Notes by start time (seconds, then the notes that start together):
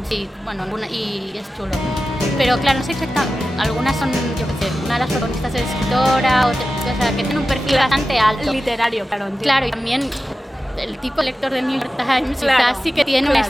1.73 B1 B2 D#4, kick, ride
1.96 B1 D#4, kick, ride
2.20 B1 B3 C#4, snare, ride
2.44 B1 B2, kick, ride
2.57 kick
2.62 A#3
2.67 B1 F#3 B3, kick, ride
2.92 B1 B3, ride
3.16 B1 F#3, snare, ride
3.40 F2 B3, ride
3.64 D#2 D#3 D#4, kick, ride
3.88 D#2 D#4, kick, ride
4.12 D#2 A#3, snare, ride
4.37 D#2 D#3, kick, ride
4.49 kick
4.61 D#2 G3, kick, ride
4.85 D#2 A#3, ride
5.09 D#2 G3, snare, ride
5.33 D#2 A#3, ride
5.56 C2 C3 G3 C4 D#4, kick, ride
5.81 C2 C3 G3 D#4, kick, ride
6.04 C2 C3 G3 C4 D4, snare, ride
6.29 C2 C3 G3, kick, ride
6.42 kick
6.53 C2 C3 G3 C4 D#4, kick, ride
6.76 C2 C3 G3 C4, ride
7.01 C2 C3 G3 D4, snare, ride
7.24 A1 C3 G3 C4, ride
7.48 G#1 G#2 D#3 G#3 C4, kick, ride
7.72 G#1 G#2 D#3 D#4, kick, ride
7.95 G#1 G#2 D#3 G#3 C4, snare, ride
8.19 G#1 G#2 D#3, kick, ride
8.42 G#1 G#2 D#3 G#3, kick, ride
8.66 G#1 G#2 D#3 C4, ride
8.89 G#1 G#2 D#3 G#3, snare, ride
9.13 G#1 G#2 D#3 C4, ride